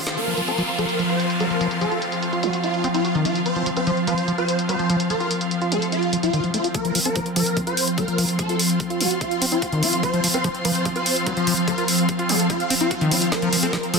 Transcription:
Already playing: ambient pad F3, string section C4 F4 F5 C6
0.07 snare, closed hi-hat
0.17 ambient pad F3, digital synth lead A#4, closed hi-hat, downlifter
0.27 acid bass F3, closed hi-hat
0.37 acid bass F3, closed hi-hat
0.48 acid bass C4, digital synth lead A#4, closed hi-hat
0.58 acid bass F3, closed hi-hat
0.68 closed hi-hat
0.79 acid bass F3, digital synth lead A#4, closed hi-hat
0.89 closed hi-hat
0.99 acid bass F3, closed hi-hat
1.09 acid bass F4, digital synth lead C5, closed hi-hat
1.20 closed hi-hat
1.30 closed hi-hat
1.40 acid bass F#3, digital synth lead A#4, closed hi-hat
1.50 acid bass F3, closed hi-hat
1.61 acid bass F3, closed hi-hat
1.71 closed hi-hat
1.81 acid bass F3, digital synth lead A4, closed hi-hat
1.92 acid bass F4, closed hi-hat
2.02 closed hi-hat
2.12 closed hi-hat
2.22 closed hi-hat
2.33 acid bass F4, closed hi-hat
2.43 acid bass F3, digital synth lead F#4, closed hi-hat
2.53 closed hi-hat
2.64 digital synth lead F4, closed hi-hat
2.74 closed hi-hat
2.84 acid bass C4, closed hi-hat
2.94 acid bass C4, digital synth lead F4, closed hi-hat
3.05 acid bass F#4, closed hi-hat
3.15 acid bass D#3, closed hi-hat
3.25 digital synth lead F4, acid bass F#4, closed hi-hat
3.35 closed hi-hat
3.46 digital synth lead C5, closed hi-hat
3.56 acid bass F3, closed hi-hat
3.66 acid bass F3, closed hi-hat
3.77 acid bass C4, digital synth lead C5, closed hi-hat
3.87 acid bass F3, closed hi-hat
3.97 closed hi-hat
4.07 acid bass F3, digital synth lead C5, closed hi-hat
4.18 closed hi-hat
4.28 acid bass F3, closed hi-hat
4.38 acid bass F4, digital synth lead C5, closed hi-hat
4.48 closed hi-hat
4.59 closed hi-hat
4.69 acid bass F#3, digital synth lead C5, closed hi-hat
4.79 acid bass F3, closed hi-hat
4.90 acid bass F3, closed hi-hat
5.00 closed hi-hat
5.10 acid bass F3, digital synth lead A#4, closed hi-hat
5.20 acid bass F4, closed hi-hat
5.31 closed hi-hat
5.41 closed hi-hat
5.51 closed hi-hat
5.61 acid bass F4, closed hi-hat
5.72 acid bass F3, digital synth lead A4, closed hi-hat
5.82 closed hi-hat
5.92 digital synth lead F4, closed hi-hat
6.03 closed hi-hat
6.13 acid bass F3, closed hi-hat
6.23 acid bass F3, digital synth lead F4, closed hi-hat
6.33 acid bass D#3, closed hi-hat
6.44 acid bass F3, closed hi-hat
6.54 acid bass A3, digital synth lead F4, closed hi-hat
6.64 acid bass F4, closed hi-hat
6.74 ambient pad F3, string section C4, digital synth lead A#4, kick, closed hi-hat
6.84 acid bass F3, string section F4, closed hi-hat
6.95 acid bass F3, open hi-hat
7.05 acid bass C4, digital synth lead A#4, closed hi-hat
7.16 acid bass F3, kick, closed hi-hat
7.26 closed hi-hat
7.36 acid bass F3, digital synth lead A#4, open hi-hat
7.46 closed hi-hat
7.56 acid bass F3, string section F5, kick, closed hi-hat
7.61 string section C6
7.67 acid bass F4, digital synth lead C5, closed hi-hat
7.77 open hi-hat
7.88 closed hi-hat
7.98 acid bass F#3, digital synth lead A#4, kick, closed hi-hat
8.08 acid bass F3, closed hi-hat
8.18 acid bass F3, open hi-hat
8.29 closed hi-hat
8.39 acid bass F3, digital synth lead A4, kick, closed hi-hat
8.49 acid bass F4, closed hi-hat
8.59 open hi-hat
8.70 closed hi-hat
8.80 kick, closed hi-hat
8.90 acid bass F4, closed hi-hat
9.01 acid bass F3, digital synth lead F#4, open hi-hat
9.11 closed hi-hat
9.21 digital synth lead F4, kick, closed hi-hat
9.31 closed hi-hat
9.42 acid bass C4, open hi-hat
9.52 acid bass C4, digital synth lead F4, closed hi-hat
9.62 acid bass F#4, kick, closed hi-hat
9.72 acid bass D#3, closed hi-hat
9.83 digital synth lead F4, acid bass F#4, open hi-hat
9.93 closed hi-hat
10.03 digital synth lead C5, kick, closed hi-hat
10.14 acid bass F3, closed hi-hat
10.24 acid bass F3, open hi-hat
10.34 acid bass C4, digital synth lead C5, closed hi-hat
10.44 acid bass F3, kick, closed hi-hat
10.55 closed hi-hat
10.65 acid bass F3, digital synth lead C5, open hi-hat
10.75 closed hi-hat
10.85 acid bass F3, kick, closed hi-hat
10.96 acid bass F4, digital synth lead C5, closed hi-hat
11.06 open hi-hat
11.16 closed hi-hat
11.27 acid bass F#3, digital synth lead C5, kick, closed hi-hat
11.37 acid bass F3, closed hi-hat
11.47 acid bass F3, open hi-hat
11.57 closed hi-hat
11.68 acid bass F3, digital synth lead A#4, kick, closed hi-hat
11.78 acid bass F4, closed hi-hat
11.88 open hi-hat
11.98 closed hi-hat
12.09 kick, closed hi-hat
12.19 acid bass F4, closed hi-hat
12.29 acid bass F3, digital synth lead A4, open hi-hat
12.40 closed hi-hat
12.50 digital synth lead F4, kick, closed hi-hat
12.60 closed hi-hat
12.70 acid bass C4, open hi-hat
12.81 acid bass C4, digital synth lead F4, closed hi-hat
12.91 acid bass F#4, kick, closed hi-hat
13.01 acid bass D#3, closed hi-hat
13.11 digital synth lead F4, acid bass F#4, open hi-hat
13.22 closed hi-hat
13.32 digital synth lead A#4, kick, snare, closed hi-hat
13.42 acid bass F3, closed hi-hat
13.53 acid bass F3, open hi-hat
13.63 acid bass C4, digital synth lead A#4, closed hi-hat
13.73 acid bass F3, kick, snare, closed hi-hat
13.83 closed hi-hat
13.94 acid bass F3, digital synth lead A#4, open hi-hat

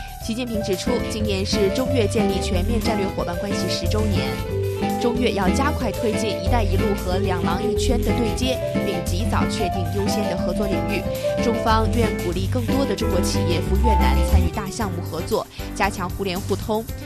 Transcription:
0.54 upright bass A1, marimba D5, long guiro
0.86 upright bass E2, clean electric guitar C4 E4 A4, marimba C5, high conga, short guiro
1.04 short guiro
1.20 upright bass F1, marimba C5, long guiro
1.52 upright bass A1, clean electric guitar C4 F4 A4, marimba E5, high conga, short guiro
1.69 marimba D5, short guiro
1.86 upright bass G1, marimba D5, long guiro
2.18 upright bass D2, clean electric guitar B3 D4 G4, marimba G4, high conga, short guiro
2.35 short guiro
2.52 upright bass E1, long guiro
2.69 high conga
2.85 upright bass G#1, clean electric guitar B3 E4 G#4, high conga, short guiro
3.01 short guiro
3.18 upright bass A1, marimba C5, long guiro
3.36 marimba D5
3.50 clean electric guitar C4 E4 A4, marimba E5, high conga, short guiro
3.68 marimba D5, short guiro
3.83 upright bass F1, marimba C5, long guiro
4.00 high conga
4.16 upright bass A1, clean electric guitar C4 F4 A4, marimba C5, high conga, short guiro
4.33 marimba A4, short guiro
4.49 upright bass G1, marimba G4, long guiro
4.81 clean electric guitar B3 D4 G4, high conga, short guiro
4.98 marimba G#4, short guiro
5.15 upright bass E1, long guiro
5.47 upright bass E2, clean electric guitar B3 E4 G#4, high conga, short guiro
5.63 short guiro
5.80 upright bass A1, marimba C5, long guiro
5.98 marimba D5
6.12 clean electric guitar C4 E4 A4, marimba E5, high conga, short guiro
6.30 marimba D5, short guiro
6.46 upright bass F1, marimba C5, long guiro
6.78 upright bass A1, clean electric guitar C4 F4 A4, marimba C5, high conga, short guiro
6.94 marimba A4, short guiro
7.11 upright bass G1, marimba G4, long guiro
7.43 clean electric guitar B3 D4 G4, high conga, short guiro
7.60 marimba G#4, short guiro
7.76 upright bass E1, long guiro
7.92 high conga
8.09 upright bass G#1, clean electric guitar B3 E4 G#4, high conga, short guiro
8.25 short guiro
8.42 upright bass A1, marimba E5, long guiro
8.62 marimba D5
8.74 clean electric guitar C4 E4 A4, marimba C5, high conga, short guiro
8.91 marimba G5, short guiro
9.07 upright bass F1, long guiro
9.25 high conga
9.40 upright bass A1, clean electric guitar C4 F4 A4, high conga, short guiro
9.57 marimba F5, short guiro
9.73 upright bass G1, marimba G5, long guiro
10.06 clean electric guitar B3 D4 G4, marimba E5, high conga, short guiro
10.23 marimba D5, short guiro
10.39 upright bass E1, marimba D5, long guiro
10.56 marimba E5, high conga
10.72 upright bass G#1, clean electric guitar B3 E4 G#4, marimba D5, high conga, short guiro
10.89 short guiro
11.04 upright bass A1, marimba C5, long guiro
11.23 marimba D5
11.37 clean electric guitar C4 E4 A4, high conga, short guiro
11.53 marimba E5, short guiro
11.70 upright bass F1, marimba A4, long guiro
11.87 high conga
12.03 upright bass A1, clean electric guitar C4 F4 A4, high conga, short guiro
12.19 short guiro
12.35 upright bass G1, long guiro
12.68 clean electric guitar D4 G4 B4, high conga, short guiro
12.85 short guiro
13.01 upright bass E1, clean electric guitar E4 G#4 B4, long guiro
13.18 high conga
13.33 upright bass G1, clean electric guitar D4 G4 B4, high conga, short guiro
13.51 short guiro
13.66 upright bass C2, long guiro
13.84 marimba A5
13.99 clean electric guitar E4 G4 C5, marimba G5, high conga, short guiro
14.16 marimba C5, short guiro
14.32 upright bass E2, long guiro

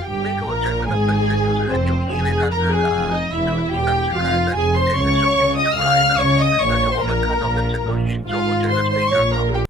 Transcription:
0.04 double bass section G1, cello section G2, viola section G4, violin section G4 G5
0.46 double bass section A#1, cello section A#2, violin section A#4 A#5, viola section A#4
0.86 double bass section G#1, cello section G#2, viola section G#4, violin section G#4 G#5
1.69 double bass section F1, cello section F2, viola section C4, violin section C4 C5
2.10 double bass section F1, cello section F2, viola section G#4, violin section G#4 G#5
2.31 viola section G#4, violin section G#4 G#5
2.51 double bass section F1, cello section F2, viola section A#4, violin section A#4 A#5
2.71 violin section G#4 G#5, viola section G#4
2.92 double bass section F1, cello section F2
3.12 viola section D#4, violin section D#4 D#5
3.31 double bass section E1, cello section E2, violin section E4 E5, viola section E4
3.72 double bass section E1, cello section E2, viola section G4, violin section G4 G5
4.14 double bass section F1, cello section F2, viola section F4, violin section F4 F5
4.55 double bass section F1, cello section F2, violin section G#4 G#5, viola section G#4
4.75 viola section C5, violin section C5 C6
4.95 double bass section C#2, cello section C#3, violin section C#5 C#6, viola section C#5
5.37 double bass section C#2, cello section C#3
5.57 violin section D#5 D#6, viola section D#5
5.77 double bass section C#2, cello section C#3, violin section F5 F6, viola section F5
6.18 double bass section C#2, cello section C#3, viola section C#5, violin section C#5 C#6
6.39 violin section D#5 D#6, viola section D#5
6.60 double bass section A#1, cello section A#2, violin section C#5 C#6, viola section C#5
6.91 violin section C5 C6, viola section C5
7.01 double bass section A#1, cello section A#2, violin section A#4 A#5, viola section A#4
7.43 double bass section A#1, cello section A#2
7.85 double bass section A#1, cello section A#2
8.27 double bass section G#1, cello section G#2, violin section F4 F5, viola section F4
8.69 viola section C5, violin section C5 C6
8.90 viola section C5, violin section C5 C6
9.10 double bass section A#1, cello section A#2, viola section C#5, violin section C#5 C#6
9.32 viola section A#4, violin section A#4 A#5
9.54 viola section G4, violin section G4 G5

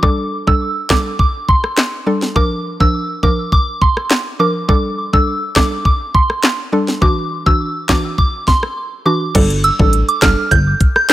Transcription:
0.03 synth pluck G3 D4 A4, synth bell D6, kick
0.47 synth pluck G3 D4 A4, synth bell E6, kick
0.90 synth pluck G3 D4 A4, synth bell D6, kick, snare, clap
1.19 synth bell D6, kick
1.49 synth bell C6, kick
1.64 cross-stick
1.77 snare, clap
2.06 synth pluck G3 D4 A4
2.22 snare
2.36 synth pluck F3 D4 A#4, synth bell D6, kick
2.80 synth pluck F3 D4 A#4, synth bell E6, kick
3.23 synth pluck F3 D4 A#4, synth bell D6, kick
3.52 synth bell D6, kick
3.82 synth bell C6, kick
3.97 cross-stick
4.11 snare, clap
4.39 synth pluck F3 D4 A#4, synth bell D6
4.69 synth pluck G3 D4 A4, synth bell D6, kick
5.13 synth pluck G3 D4 A4, synth bell E6, kick
5.56 synth pluck G3 D4 A4, synth bell D6, kick, snare, clap
5.85 synth bell D6, kick
6.15 synth bell C6, kick
6.30 cross-stick
6.44 snare, clap
6.72 synth pluck G3 D4 A4
6.88 snare
7.01 synth pluck E3 D4 F#4, synth bell D6, kick
7.46 synth pluck E3 D4 F#4, synth bell E6, kick
7.89 synth pluck E3 D4 F#4, synth bell D6, kick, snare, clap
8.18 synth bell D6, kick
8.48 synth bell C6, kick, snare
8.63 cross-stick
9.05 synth pluck E3 D4 F#4, synth bell D6
9.35 analog synth bass G1, synth pluck G3 D4 A4, kick, closed hi-hat, crash
9.50 closed hi-hat
9.64 synth bell E6, closed hi-hat
9.79 analog synth bass A1, synth pluck G3 D4 A4, kick
9.93 closed hi-hat
10.09 synth bell D6, closed hi-hat
10.22 analog synth bass G1, synth pluck G3 D4 A4, synth bell F6, kick, snare, clap, closed hi-hat
10.51 analog synth bass G1, synth bell G6, kick, closed hi-hat
10.81 kick, closed hi-hat
10.96 synth bell G6, cross-stick
11.09 synth bell G6, snare

